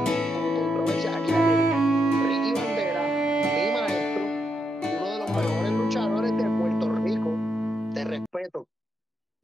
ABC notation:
X:1
M:6/8
L:1/8
Q:3/8=44
K:A
V:1 name="Cello"
z3 E C2 | D4- D z | A,6 |]
V:2 name="Steel-string acoustic guitar"
[A,,E,A,CE]2 [E,A,CE] [A,,E,A,CE]2 [A,CE] | [D,A,DF]2 [D,A,DF] [D,A,DF]2 [A,DF] | [A,,E,A,CE]6 |]